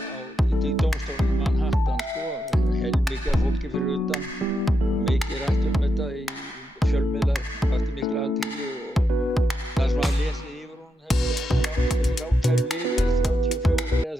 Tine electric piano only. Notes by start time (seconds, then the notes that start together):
0.39 E4 G4
0.52 G3 C4 E4 A4
1.19 G3 C4 E4 G4
1.73 A5
1.86 G5
2.00 E5
2.53 F#3 B3 D4 F#4
3.33 F#3 B3 D4 E4
3.74 F#3 B3 D4 F#4
4.41 G3 B3 E4 G4
4.81 G3 B3 E4 A4
5.48 G3 B3 E4 A4
6.82 A3 C#4 E4 A4
7.62 A3 C#4 E4 A4
8.02 A3 C#4 E4 A4
8.96 F#4 B4
9.09 B3 D4 F#4 B4
9.76 B3 D4 F#4 B4
11.10 B3 D4 F#4 B4
11.50 B3 D4 F#4 B4
11.77 B3 D4 F#4 B4
12.44 B3 D4 F#4 B4
12.84 B3 D4 F#4 B4
12.97 B3 E4 G4 B4
13.64 B3 E4 G4 B4
13.91 B3 E4 G4 B4